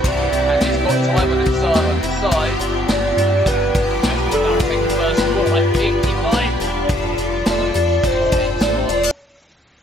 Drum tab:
HH |xxxxxxxx|xxxxxxxx|xxxxxxxx|xxxxxxxx|
SD |--o---o-|--o---o-|--o---o-|--o---o-|
BD |o---oo--|o---oo--|o---oo--|o---oo--|